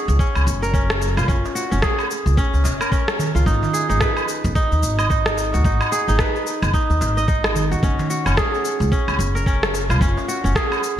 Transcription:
Already playing: C#4 D#4 F#4 G#4
0.08 C#2, cabasa
0.19 C#4, kick, cabasa
0.35 C#2, darbuka ka, cabasa, low woodblock
0.47 F#1, cabasa
0.62 A#4, cabasa
0.74 C#4, kick, cabasa
0.90 cross-stick, cabasa
1.02 darbuka ka, cabasa
1.17 C#2 F4, darbuka ka, cabasa, low woodblock
1.28 F#1 C#4, kick, cabasa
1.45 darbuka tek, cabasa
1.55 F#4, cabasa
1.71 F#1 C#4, darbuka ka, cabasa
1.82 G#4, kick, cross-stick, cabasa
1.99 cabasa, low woodblock
2.11 cabasa
2.26 C#2, cabasa
2.37 C#4, kick, cabasa
2.53 C#2, darbuka ka, cabasa
2.64 F#1, darbuka ka, darbuka tek, cabasa
2.81 A#4, cabasa, low woodblock
2.92 C#4, kick, cabasa
3.08 cross-stick, cabasa
3.19 darbuka dum, cabasa
3.35 C#2 F4, cabasa
3.46 G#1 D#4, kick, cabasa
3.62 darbuka tek, darbuka dum, cabasa
3.73 G#4, cabasa
3.89 G#1 D#4, darbuka ka, cabasa
4.01 B4, kick, cross-stick, cabasa
4.17 cabasa, low woodblock
4.28 cabasa
4.44 F#1, cabasa
4.55 D#4, kick, cabasa
4.71 D#2, darbuka ka, cabasa
4.83 G#1, cabasa
4.99 D#5, cabasa, low woodblock
5.10 D#4, kick, cabasa
5.26 cross-stick, cabasa
5.38 darbuka ka, cabasa
5.53 D#2 F#4, darbuka ka, cabasa
5.64 G#1 D#4, kick, cabasa
5.81 darbuka tek, cabasa, low woodblock
5.92 G#4, cabasa
6.08 G#1 D#4, darbuka ka, cabasa
6.19 B4, kick, cross-stick, cabasa
6.36 cabasa
6.47 cabasa
6.62 F#1, cabasa, low woodblock
6.74 D#4, kick, cabasa
6.90 D#2, darbuka ka, cabasa
7.01 G#1, darbuka ka, darbuka tek, cabasa
7.17 D#5, cabasa
7.28 D#4, kick, cabasa
7.44 cross-stick, cabasa, low woodblock
7.56 darbuka dum, cabasa
7.71 D#2 F#4, cabasa
7.83 F#1 C#4, kick, cabasa
7.99 darbuka tek, darbuka dum, cabasa
8.10 F#4, cabasa
8.26 F#1 C#4, darbuka ka, cabasa, low woodblock
8.37 G#4, kick, cross-stick, cabasa
8.54 cabasa
8.65 cabasa
8.80 C#2, cabasa
8.92 C#4, kick, cabasa
9.08 C#2, darbuka ka, cabasa, low woodblock
9.19 F#1, cabasa
9.35 A#4, cabasa
9.46 C#4, kick, cabasa
9.63 cross-stick, cabasa
9.74 darbuka ka, cabasa
9.90 C#2 F4, darbuka ka, cabasa, low woodblock
10.01 F#1 C#4, kick, cabasa
10.17 darbuka tek, cabasa
10.28 F#4, cabasa
10.44 F#1 C#4, darbuka ka, cabasa
10.55 G#4, kick, cross-stick, cabasa
10.72 cabasa, low woodblock
10.84 cabasa

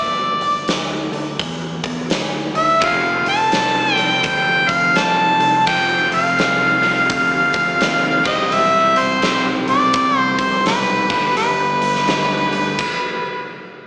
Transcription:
Already playing: G1 D5
0.41 G1, open hi-hat
0.68 D2, snare, open hi-hat
1.12 D2, open hi-hat
1.39 E2, kick, open hi-hat
1.84 E2, kick, open hi-hat
2.10 D2, snare, open hi-hat
2.55 D2 E5, open hi-hat
2.80 F1 F2 C3 F3 F#4 A#4 C#5, kick, open hi-hat
2.84 F5
3.04 F4 A4 C5
3.25 F1 A5, open hi-hat
3.52 C2, snare, open hi-hat
3.93 C2 F3 G5
3.97 F2 C3, open hi-hat
4.23 D2 G5, kick, open hi-hat
4.69 D2 F5, kick, open hi-hat
4.95 C2 A5, snare, open hi-hat
5.39 C2, open hi-hat
5.67 F1 F2 C3 F3 A#4 C#5 F#5 G5, kick, open hi-hat
5.91 A4 C5 F5
6.10 F1, open hi-hat
6.15 F5
6.39 C2, snare, open hi-hat
6.82 C2 F2 C3 F3, open hi-hat
7.10 D2, kick, open hi-hat
7.53 D2, kick, open hi-hat
7.81 D#2, snare, open hi-hat
8.24 E1 C3 G3 C4 E4 G4 D#5, kick, open hi-hat
8.51 E1 E5, open hi-hat
8.96 E1 C5, open hi-hat
9.22 B1 C3 G3 C4, snare, open hi-hat
9.67 B1 D5, open hi-hat
9.93 C2, kick, open hi-hat
10.18 C5
10.39 C2 C5, kick, open hi-hat
10.66 B1 B4, snare, open hi-hat
11.07 G1 D4 G4 B4, kick, open hi-hat
11.11 G2 D3 G3
11.36 G1 B4, open hi-hat
11.82 G1, open hi-hat
11.95 snare
12.08 D2 G2 D3 G3, snare, open hi-hat
12.52 D2, open hi-hat
12.79 kick, crash

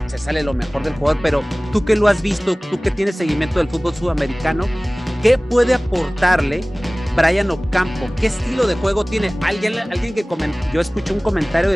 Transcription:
Already playing: B1 F#3 B3 D4
0.17 closed hi-hat
0.30 snare
0.40 F#1, closed hi-hat, low conga
0.52 kick
0.62 snare, closed hi-hat
0.74 B2
0.84 B2, closed hi-hat, low conga
0.96 high conga
1.06 B2, kick, closed hi-hat
1.19 F#3
1.29 B2, kick, closed hi-hat
1.41 B1, snare
1.51 B1, snare, closed hi-hat
1.64 snare
1.73 kick, closed hi-hat, high conga, low conga
1.96 closed hi-hat
2.08 F#3, snare
2.18 F#1, closed hi-hat, low conga
2.31 B1, snare
2.40 F#3, closed hi-hat
2.62 D3, closed hi-hat
2.74 high conga
2.84 B2 F#4, kick, closed hi-hat
2.97 closed hi-hat
3.07 closed hi-hat
3.20 snare
3.28 B1 A2, snare, closed hi-hat
3.41 B2, closed hi-hat
3.51 B2, kick, closed hi-hat, high conga
3.73 closed hi-hat
3.86 snare
3.96 F#1, closed hi-hat, low conga
4.08 kick
4.18 snare, closed hi-hat
4.30 B2
4.40 B2, closed hi-hat, low conga
4.52 high conga
4.62 B2, kick, closed hi-hat
4.75 F#3
4.84 B2, kick, closed hi-hat
4.97 B1, snare
5.07 B1, snare, closed hi-hat
5.20 snare
5.28 kick, closed hi-hat, high conga, low conga
5.51 closed hi-hat
5.64 F#3, snare
5.73 snare, closed hi-hat, low conga
5.86 kick
5.95 F#1 F#3, snare, closed hi-hat
6.17 D3, closed hi-hat
6.31 high conga
6.40 B2 D4, kick, closed hi-hat
6.52 closed hi-hat, high bongo
6.62 closed hi-hat
6.75 snare
6.84 B1 A2, snare, closed hi-hat
6.97 B2, closed hi-hat
7.06 B2, kick, closed hi-hat, high conga
7.29 closed hi-hat
7.41 snare
7.50 F#1, closed hi-hat, low conga
7.64 kick
7.73 snare, closed hi-hat
7.86 B2
7.95 B2, closed hi-hat, low conga
8.08 high conga
8.17 B2, kick, closed hi-hat
8.31 F#3
8.40 B2, kick, closed hi-hat
8.53 B1, snare
8.62 B1, snare, closed hi-hat
8.75 snare
8.84 kick, closed hi-hat, high conga, low conga
9.07 closed hi-hat
9.19 F#3, snare
9.29 F#1, closed hi-hat, low conga
9.41 B1, snare
9.51 F#3, closed hi-hat
9.73 D3, closed hi-hat
9.85 high conga
9.95 B2 C#4, kick, closed hi-hat
10.08 closed hi-hat, high bongo
10.18 closed hi-hat
10.30 snare
10.40 B1 A2, snare, closed hi-hat
10.52 B2, closed hi-hat
10.62 B2, kick, closed hi-hat, high conga
10.84 closed hi-hat
10.97 snare
11.06 F#1, snare, closed hi-hat, low conga
11.19 closed hi-hat
11.29 kick, closed hi-hat
11.41 B2, snare, closed hi-hat
11.51 B2, closed hi-hat, low conga
11.63 kick, closed hi-hat, high conga

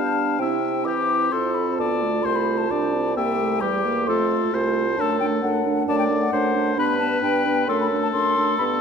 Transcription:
Already playing: G3 B3 D4 F5 A5
0.39 C3 C4 E4 E5 G5
0.63 C4
0.85 E3 G4 D6
1.32 F2 F4 A4 C6
1.54 B5
1.78 D2 B3 D5 A5
2.02 A3
2.23 C2 A3 C5 C6
2.36 B5
2.58 A5
2.70 C2 D4 D5
2.94 C4
3.16 C2 A#3 G4 E5 G5
3.39 A3
3.61 E2 G3 G4 D6
3.85 A#3
4.07 F2 A3 F4 A4 C6
4.53 C2 A3 F4 C5
4.97 F#2 A3 D4 A4 A5
5.20 A3 D4 G5
5.42 F#2 A3 D4 F#5
5.66 A3 D4
5.87 F#2 A3 D4 D5 A5
5.99 G5
6.09 A3 D4
6.21 F#5
6.32 F#2 A3 D4 C5
6.55 A3 D4
6.77 G2 B3 D4 B4 B5
6.99 B3 D4 A5
7.22 G2 B3 D4 G5
7.46 B3 D4
7.67 F#2 A3 D4 A4 C6
7.81 B5
7.91 A3 D4
8.03 A5
8.13 F#2 A3 D4 C6
8.37 A3 D4
8.58 G2 B3 D4 B5

